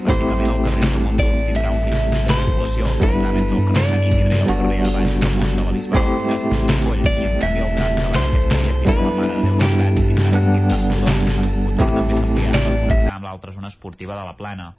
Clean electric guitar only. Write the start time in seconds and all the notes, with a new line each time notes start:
0.10 C5
1.19 D5
1.56 E5
2.30 C5
3.03 B4
3.77 D5
5.97 C5
7.06 D5
7.43 E5
8.16 C5
8.89 B4
9.62 G4
12.54 D5
12.91 E5